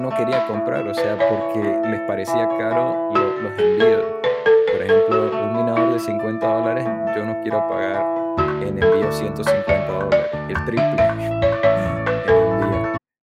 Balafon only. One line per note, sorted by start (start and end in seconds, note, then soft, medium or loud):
0.00 0.34 D5 medium
0.33 0.99 E5 medium
0.98 1.20 B4 medium
1.20 2.03 C#5 medium
3.15 3.60 F#4 medium
3.59 3.81 G#4 medium
3.80 4.25 A4 medium
4.24 4.46 B4 medium
4.46 4.68 A4 loud
4.68 4.88 B4 medium
4.89 5.11 A4 medium
5.12 5.78 F#4 medium
5.77 7.90 E4 medium
8.38 8.83 F#4 medium
8.82 9.48 A4 medium
9.47 9.57 C#5 medium
9.69 10.09 D5 medium
10.12 10.73 D5 loud
10.77 10.87 E5 medium
10.98 11.43 E5 loud
11.42 11.62 C#5 medium
11.63 12.04 C#5 medium
12.06 12.27 B4 medium
12.28 12.98 A4 medium